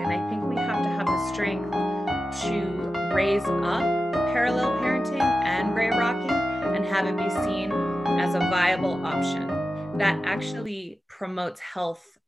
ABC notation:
X:1
M:3/4
L:1/8
Q:1/4=171
K:Db
V:1 name="Grand piano"
a3 g a2 | c'4 a2 | g2 f3 f | e2 d2 f2 |
e3 d e2 | a4 g2 | f2 e3 f | e2 d2 a2 |
g4 f2 | e6 |]
V:2 name="Grand piano" clef=bass
A,,2 [F,A,D]2 [F,A,D]2 | C,,2 [G,A,E]2 [G,A,E]2 | D,,2 [F,A,F]2 [F,A,F]2 | D,,2 [F,A,F]2 [F,A,F]2 |
C,,2 [G,=A,E]2 [G,A,E]2 | C,,2 [G,A,E]2 [G,A,E]2 | C,,2 [G,A,E]2 [G,A,E]2 | _C,,2 [F,A,D]2 [F,A,D]2 |
=A,,,2 [D,G,D]2 [D,G,D]2 | A,,,2 [E,A,C]2 [E,A,C]2 |]